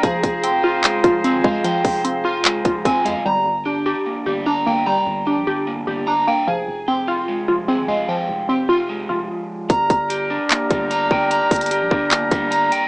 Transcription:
<<
  \new Staff \with { instrumentName = "Woodwind section" } { \time 4/4 \key g \phrygian \tempo 4 = 149 <f' aes' c'' bes''>1~ | <f' aes' c'' bes''>1 | r1 | r1 |
r1 | r1 | <d' g' bes' bes''>1~ | <d' g' bes' bes''>1 | }
  \new Staff \with { instrumentName = "Clean electric guitar" } { \time 4/4 \key g \phrygian aes'4 g''8 f'8 aes8 f8 aes'8 f''8 | g''4. f'8 aes8 f8 aes''8 f''8 | bes''4 g'8 d'8 bes8 g8 bes''8 g''8 | bes''4 g'8 d'8 bes8 g8 bes''8 g''8 |
aes'4 g''8 f'8 aes8 f8 aes'8 f''8 | g''4 g'8 f'8 aes8 f4. | bes''4 g'8 d'8 bes8 g8 bes''8 g''8 | bes''4 g'8 d'8 bes8 g8 bes''8 g''8 | }
  \new Staff \with { instrumentName = "Synth pluck" } { \time 4/4 \key g \phrygian f4 c'8 f'4 f'8 c'8 aes8 | f4 c'8 f'4 f'8 c'8 aes8 | g4 d'8 g'4 g'8 d'8 bes8 | g4 d'8 g'4 g'8 d'8 bes8 |
f4 c'8 f'4 f'8 c'8 aes8 | f4 c'8 f'4 f'4. | r1 | r1 | }
  \new Staff \with { instrumentName = "808-style bass" } { \clef bass \time 4/4 \key g \phrygian f,,8 f,,2 f,,8. aes,,16 f,,8 | r8 f,,2 f,,8 f,,8 f,16 f,,16 | g,,8 g,,4~ g,,16 r8. g,,4 g,,8~ | g,,16 f,,16 g,,8. bes,,16 g,,4 g,,4 r8 |
f,,8 f,,2 f,,8. aes,,16 f,,8 | r8 f,,4 f,,4 f,,8 r4 | g,,8 g,,4~ g,,16 r8. g,,4 g,,8~ | g,,16 f,,16 g,,8. bes,,16 g,,4 g,,4 r8 | }
  \new DrumStaff \with { instrumentName = "Drums" } \drummode { \time 4/4 <hh bd>8 <hh bd>8 hh4 <hc hh>8 <hh bd>8 hh8 bd8 | hh8 <hho bd>8 hh4 <hc hh>8 <hh bd>8 <hh bd>8 hh8 | r4 r4 r4 r4 | r4 r4 r4 r4 |
r4 r4 r4 r4 | r4 r4 r4 r4 | <hh bd>8 <hh bd>8 hh4 <hc hh>8 <hh bd>8 hh8 bd8 | hh8 <hh hho bd>32 hh32 hh32 hh32 hh8 bd8 <hc hh>8 <hh bd>8 hh8 hh8 | }
>>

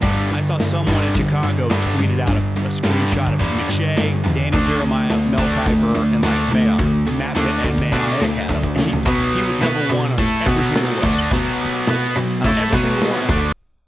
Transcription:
<<
  \new Staff \with { instrumentName = "Distorted electric guitar" } { \clef bass \time 4/4 \key b \minor \tempo 4 = 106 <g, d g>8 <g, d>8 <g, d>8 <g, d g>8 <g, d>8 <g, d>8 <g, d g>8 <g, d>8 | <g, d>8 <g, d>8 <g, d g>8 <g, d>8 <g, d g>8 <g, d>8 <g, d>8 <g, d>8 | <d a d'>8 <d a>8 <d a>8 <d a d'>8 <d a>8 <d a>8 <d a d'>8 <d a>8 | <d a>8 <d a>8 <d a d'>8 <d a>8 <d a d'>8 <d a>8 <d a>8 <d a>8 |
<b, fis b>4 <b fis' b'>8 <b, fis>8 <a e' a'>8 <b, fis b>4 <d a d'>8 | <b, fis b>4 <b fis' b'>8 <b, fis>8 <a e' a'>8 <b, fis b>4 <d a d'>8 | }
  \new Staff \with { instrumentName = "Cello" } { \clef bass \time 4/4 \key b \minor g,4 g,8 g,8 g,8 g,8 g,8 g,8 | g,4 g,8 g,8 e,8 g,8 g,8 e,8 | d,4 d,8 d,8 d,8 d,8 d,8 d,8 | d,4 d,8 d,8 b,8 d,8 d,8 cis8 |
b,4 b,8 b,8 a,8 b,4 d,8 | b,4 b,8 b,8 a,8 b,4 d,8 | }
  \new DrumStaff \with { instrumentName = "Drums" } \drummode { \time 4/4 <hho bd>8 hho8 <hho sn>8 <hho bd>8 <hho bd>8 hho8 <hho sn>8 hho8 | <hho bd>8 hho8 <hho sn>8 <hho bd>16 bd16 <hho bd>8 hho8 <hho sn>8 hho8 | <hho bd>8 hho8 <hho sn>8 <hho bd>8 <hho bd>8 hho8 <hho sn>8 hho8 | <hho bd>8 hho8 <hho sn>8 <hho bd>16 bd16 bd8 sn8 bd16 bd16 sn16 tomfh16 |
<cymc bd>8 cymc8 <cymc sn>8 cymc8 <cymc bd>8 <cymc bd>8 <cymc sn>8 <cymc bd>8 | <cymc bd>8 cymc8 <cymc sn>8 cymc8 <cymc bd>8 <cymc bd>8 <cymc sn>8 <cymc bd>8 | }
>>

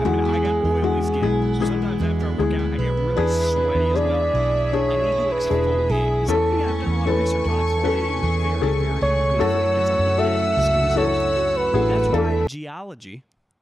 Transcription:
<<
  \new Staff \with { instrumentName = "String section" } { \time 4/4 \key e \mixolydian \tempo 4 = 77 << { r1 | e''1 | <gis'' cis'''>1 | <fis'' e'''>2.~ <fis'' e'''>8 e''8 | } \\ { r1 | gis'1 | a1~ | a1 | } >> }
  \new Staff \with { instrumentName = "Flugelhorn" } { \time 4/4 \key e \mixolydian gis'2. r8 b'8~ | b'4 d''4 cis''8. b'8. gis'8 | a'8. r16 b'8 a'4 r4 cis''8~ | cis''4 e''4 cis''8. b'8. a'8 | }
  \new Staff \with { instrumentName = "Felt piano" } { \time 4/4 \key e \mixolydian <gis e' fis'>4 <gis e' fis'>8 <gis e' gis'>8 <gis e' gis'>4 <gis e' gis'>4 | <d' e' gis'>4 <d' e' gis'>4 <d' e' gis'>4 <d' e' gis'>4 | <cis' e' a'>4 <cis' e' a'>4 <cis' a' b'>4 <cis' gis' a'>4 | <e' fis' a'>4 <e' fis' a'>4 <e' fis' a'>4 <e' fis' gis'>8 <d' e' a'>8 | }
  \new Staff \with { instrumentName = "Felt piano" } { \clef bass \time 4/4 \key e \mixolydian e4. r2 r8 | e4. r2 r8 | e4. r2 r8 | r2. r8 e8 | }
  \new Staff \with { instrumentName = "Steel-string acoustic guitar" } { \time 4/4 \key e \mixolydian <e, e'>16 b16 gis16 b16 e'16 b16 e'16 b16 <e, e'>16 b16 gis16 b16 e'16 b16 e'16 b16 | <e, e'>8 d'8 gis8 e'8 d'8 e'8 gis8 e'8 | e8 cis'8 a4 cis'8 gis'8 a8 gis'8 | <fis, fis'>8 cis'8 a8 fis'8 cis'8 fis'8 a8 e,8 | }
  \new Staff \with { instrumentName = "Fingered electric bass" } { \clef bass \time 4/4 \key e \mixolydian e,8. e,8. b,,4 e,8 d,8 b,,8 | e,8. e,8. b,,4. e,,8 b,,8 | e,8. e,8. e,4 e,8 cis,8 cis,8 | fis,8. fis,8. cis,4. a,,8 e,8 | }
>>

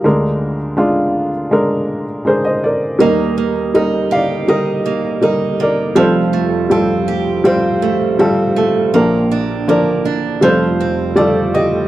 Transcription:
<<
  \new Staff \with { instrumentName = "Upright piano" } { \time 4/4 \key bes \major \tempo 4 = 81 << { f'4. r4. <aes' c''>16 <c'' ees''>16 <bes' d''>8 | ees''4. <d'' f''>8 ees''4. <bes' d''>8 | c''2. r8 a'8 | bes'4 d''4 c''4 d''8 <g' ees''>8 | } \\ { <aes d' bes'>8 r8 <aes d' f'>8 r8 <aes d' bes'>8 r8 <aes d' bes'>8 r8 | <g ees' bes'>8 r8 <g ees' bes'>8 r8 <g ees' bes'>8 r8 <g ees' bes'>8 r8 | <g f' a'>8 r8 <g f' a'>8 r8 <g f' c''>8 r8 <g f' a'>8 r8 | <f d'>8 r8 <f d' bes'>8 r8 <g f' a'>8 r8 <g f' a'>8 r8 | } >> }
  \new Staff \with { instrumentName = "Upright piano" } { \clef bass \time 4/4 \key bes \major <d, d>1 | <ees, ees>1 | <f,, f,>1 | <bes,, bes,>2 <f,, f,>2 | }
  \new Staff \with { instrumentName = "Steel-string acoustic guitar" } { \time 4/4 \key bes \major r1 | bes8 bes8 ees'8 g'8 ees'8 bes8 ees'8 bes8 | f8 a8 c'8 g'8 c'8 a8 c'8 a8 | bes8 d'8 bes8 d'8 f8 c'8 a8 c'8 | }
>>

